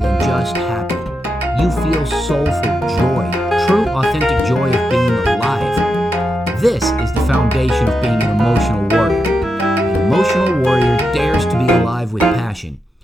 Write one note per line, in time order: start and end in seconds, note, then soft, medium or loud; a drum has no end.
0.00 0.16 C2 medium
0.00 0.17 C4 medium
0.00 0.87 F4 medium
0.00 0.18 C5 medium
0.00 0.18 C6 medium
0.00 high conga soft
0.00 low conga medium
0.04 high bongo soft
0.19 1.01 F2 medium
0.19 0.49 G#3 medium
0.19 0.50 G#4 medium
0.19 0.50 G#5 medium
0.19 high bongo soft
0.19 low bongo medium
0.19 high conga medium
0.19 high timbale medium
0.19 low timbale medium
0.38 high bongo soft
0.38 high conga medium
0.55 0.84 F3 medium
0.55 0.84 F4 medium
0.55 0.84 F5 medium
0.55 high bongo medium
0.55 high conga soft
0.55 high timbale medium
0.55 claves medium
0.73 high conga soft
0.90 1.19 C4 medium
0.90 1.19 C5 medium
0.90 1.19 C6 medium
0.90 high bongo medium
0.90 high conga medium
0.90 high timbale medium
0.90 claves medium
1.06 1.55 C2 medium
1.06 high bongo soft
1.06 high conga soft
1.24 1.39 G#3 medium
1.24 1.39 G#4 medium
1.24 1.39 G#5 medium
1.24 high bongo medium
1.24 high conga soft
1.24 high timbale medium
1.41 1.71 F4 medium
1.41 1.71 F5 medium
1.41 1.71 F6 medium
1.41 high bongo soft
1.41 high conga soft
1.41 high timbale medium
1.41 claves medium
1.58 2.40 A#1 medium
1.58 high bongo soft
1.58 low bongo medium
1.58 high conga soft
1.58 low timbale medium
1.77 2.05 G#3 medium
1.77 2.05 G#4 medium
1.77 2.06 G#5 medium
1.77 high bongo soft
1.77 high conga medium
1.93 high bongo medium
1.93 high conga soft
1.93 high timbale medium
1.93 claves medium
2.11 2.40 A#3 medium
2.11 2.19 G#4 medium
2.11 2.40 A#4 medium
2.11 2.41 A#5 medium
2.11 high conga soft
2.11 high timbale medium
2.29 2.62 D#4 medium
2.29 high bongo medium
2.29 high conga medium
2.45 2.94 F2 medium
2.45 2.75 F4 medium
2.45 2.75 F5 medium
2.45 2.76 F6 medium
2.45 high bongo soft
2.45 high conga soft
2.45 high timbale medium
2.63 2.80 F4 medium
2.63 high bongo medium
2.63 high conga soft
2.63 low conga medium
2.63 high timbale medium
2.63 claves medium
2.81 2.95 A#3 medium
2.81 3.30 F4 medium
2.81 2.96 A#4 medium
2.81 2.96 A#5 medium
2.81 high bongo soft
2.81 high conga soft
2.81 low conga medium
2.97 3.79 F2 medium
2.97 3.27 G#3 medium
2.97 3.27 G#4 medium
2.97 3.28 G#5 medium
2.97 high bongo soft
2.97 low bongo medium
2.97 high conga medium
2.97 high timbale medium
2.97 low timbale medium
3.16 high bongo soft
3.16 high conga medium
3.33 3.62 F3 medium
3.33 3.62 F4 medium
3.33 3.50 F4 medium
3.33 3.62 F5 medium
3.33 high bongo medium
3.33 high timbale medium
3.33 claves medium
3.51 3.83 G#4 medium
3.51 high conga soft
3.68 3.97 C4 medium
3.68 3.97 C5 medium
3.68 3.97 C6 medium
3.68 high bongo medium
3.68 high conga medium
3.68 high timbale medium
3.68 claves medium
3.84 4.33 C2 medium
3.84 3.94 F4 medium
3.84 high bongo soft
3.84 high conga soft
4.03 4.17 G#3 medium
4.03 4.11 G#4 loud
4.03 4.17 G#4 medium
4.03 4.18 G#5 medium
4.03 high bongo medium
4.03 high conga soft
4.03 high timbale medium
4.21 4.49 F4 medium
4.21 4.53 A#4 medium
4.21 4.50 F5 medium
4.21 4.50 F6 medium
4.21 high bongo soft
4.21 high conga soft
4.21 high timbale medium
4.21 claves medium
4.37 5.19 F2 medium
4.37 high bongo soft
4.37 low bongo medium
4.37 high conga soft
4.55 4.84 G#3 medium
4.55 4.84 G#4 medium
4.55 4.84 G#5 medium
4.55 high bongo soft
4.55 high conga medium
4.70 4.75 G4 medium
4.70 4.92 G#4 loud
4.70 high bongo medium
4.70 high conga soft
4.70 high timbale medium
4.70 claves medium
4.91 5.19 C4 medium
4.91 5.10 C5 loud
4.91 5.19 C5 medium
4.91 5.19 C6 medium
4.91 high conga soft
4.91 high timbale medium
5.08 5.25 A#4 medium
5.08 high bongo medium
5.08 high conga medium
5.25 5.73 G#2 medium
5.25 5.54 F4 medium
5.25 5.34 G#4 medium
5.25 5.54 F5 medium
5.25 5.54 F6 medium
5.25 high bongo soft
5.25 high conga soft
5.25 high timbale medium
5.42 6.43 G#4 medium
5.42 high bongo medium
5.42 high conga soft
5.42 low conga medium
5.42 high timbale medium
5.42 claves medium
5.60 5.75 C4 medium
5.60 5.75 C5 medium
5.60 5.75 C6 medium
5.60 high bongo soft
5.60 high conga soft
5.60 low conga medium
5.76 6.58 F2 medium
5.76 6.06 G#3 medium
5.76 6.06 G#4 medium
5.76 6.07 G#5 medium
5.76 high bongo soft
5.76 low bongo medium
5.76 high conga medium
5.76 high timbale medium
5.94 high bongo soft
5.94 high conga medium
6.12 6.41 F3 medium
6.12 6.41 F4 medium
6.12 6.41 F5 medium
6.12 high bongo medium
6.12 high timbale medium
6.12 claves medium
6.29 high conga soft
6.47 6.75 C4 medium
6.47 6.75 C5 medium
6.47 6.75 C6 medium
6.47 high bongo medium
6.47 high conga medium
6.47 high timbale medium
6.47 claves medium
6.63 7.12 C2 medium
6.63 high bongo soft
6.63 high conga soft
6.82 6.96 G#3 medium
6.82 6.96 G#4 medium
6.82 6.96 G#5 medium
6.82 high bongo medium
6.82 high conga soft
6.82 high timbale medium
6.99 7.27 F4 medium
6.99 7.27 F5 medium
6.99 7.28 F6 medium
6.99 high bongo soft
6.99 high conga soft
6.99 claves medium
7.16 7.97 C#2 medium
7.16 high bongo soft
7.16 low bongo medium
7.16 high conga soft
7.16 low timbale medium
7.33 7.62 G#3 medium
7.33 7.63 G#4 medium
7.33 7.63 G#5 medium
7.33 high bongo soft
7.33 high conga medium
7.33 low timbale loud
7.51 high bongo medium
7.51 high timbale medium
7.51 claves medium
7.69 7.97 B3 medium
7.69 7.86 G#4 medium
7.69 7.98 B4 medium
7.69 7.98 B5 medium
7.69 high conga soft
7.69 high timbale medium
7.87 8.25 D#4 medium
7.87 high bongo medium
7.87 high conga medium
8.03 8.51 G#1 medium
8.03 8.33 F4 medium
8.03 8.33 F5 medium
8.03 8.33 F6 medium
8.03 high bongo soft
8.03 high conga soft
8.03 high timbale medium
8.21 8.39 F4 medium
8.21 high bongo medium
8.21 high conga soft
8.21 low conga medium
8.21 high timbale medium
8.21 claves medium
8.39 8.53 B3 medium
8.39 8.71 F4 medium
8.39 8.53 B4 medium
8.39 8.53 B5 medium
8.39 high bongo soft
8.39 high conga soft
8.39 low conga medium
8.55 9.37 C2 medium
8.55 8.84 G#3 medium
8.55 8.85 G#4 medium
8.55 8.85 G#5 medium
8.55 high bongo soft
8.55 low bongo medium
8.55 high conga medium
8.55 high timbale medium
8.55 low timbale medium
8.73 high bongo soft
8.73 high conga medium
8.90 9.19 E3 medium
8.90 9.19 E4 medium
8.90 9.08 E4 medium
8.90 9.19 E5 medium
8.90 high bongo medium
8.90 high conga soft
8.90 high timbale medium
8.90 claves medium
9.08 9.25 G4 medium
9.08 high conga soft
9.25 9.54 A#3 medium
9.25 9.45 G4 medium
9.25 9.54 A#4 medium
9.25 9.54 A#5 medium
9.25 high bongo medium
9.25 high conga medium
9.25 high timbale medium
9.25 claves medium
9.42 9.91 G2 medium
9.42 9.60 E4 medium
9.42 high bongo soft
9.42 high conga soft
9.59 9.74 G3 medium
9.59 9.81 E4 medium
9.59 9.74 G4 medium
9.59 9.74 G5 medium
9.59 high bongo medium
9.59 high conga soft
9.59 high timbale medium
9.77 10.06 E4 medium
9.77 10.15 G4 medium
9.77 10.06 E5 medium
9.77 10.06 E6 medium
9.77 high bongo soft
9.77 high conga soft
9.77 high timbale medium
9.77 claves medium
9.94 10.76 F2 medium
9.94 high bongo soft
9.94 low bongo medium
9.94 high conga soft
10.12 10.41 G#3 medium
10.12 10.41 G#4 medium
10.12 10.47 C5 loud
10.12 10.41 G#5 medium
10.12 high bongo soft
10.12 high conga medium
10.29 high bongo medium
10.29 high timbale medium
10.29 claves medium
10.46 10.75 C4 medium
10.46 10.75 C5 medium
10.46 10.75 C6 medium
10.46 high conga soft
10.46 high timbale medium
10.64 11.03 G#4 loud
10.64 high bongo medium
10.64 high conga medium
10.81 11.30 C2 medium
10.81 11.10 F4 medium
10.81 11.10 F5 medium
10.81 11.10 F6 medium
10.81 high bongo soft
10.81 high conga soft
10.81 high timbale medium
10.99 11.18 A#4 loud
10.99 high bongo medium
10.99 high conga soft
10.99 low conga medium
10.99 high timbale medium
10.99 claves medium
11.16 11.31 C4 medium
11.16 11.50 G#4 medium
11.16 11.31 C5 medium
11.16 11.31 C6 medium
11.16 high bongo soft
11.16 high conga soft
11.16 low conga medium
11.34 11.66 F2 medium
11.34 11.62 G#3 medium
11.34 11.62 G#4 medium
11.34 11.63 G#5 medium
11.34 high bongo soft
11.34 low bongo medium
11.34 high conga medium
11.34 high timbale medium
11.34 low timbale medium
11.52 11.68 F4 medium
11.52 high bongo soft
11.52 high conga medium
11.68 11.81 F2 loud
11.68 11.79 F4 medium
11.68 11.77 F4 medium
11.68 11.79 G#4 medium
11.68 11.79 C5 medium
11.68 high bongo loud
11.68 high conga medium
11.68 high timbale medium
11.68 claves medium
12.20 12.34 F2 medium
12.20 12.32 F4 medium
12.20 12.30 F4 medium
12.20 12.32 G#4 loud
12.20 12.32 C5 medium
12.20 high bongo medium
12.20 high conga loud
12.20 high timbale loud
12.20 claves medium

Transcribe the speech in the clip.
than just happy. You feel soulful joy, true, authentic joy of being alive. This is the foundation of being an emotional warrior. An emotional warrior dares to be alive with passion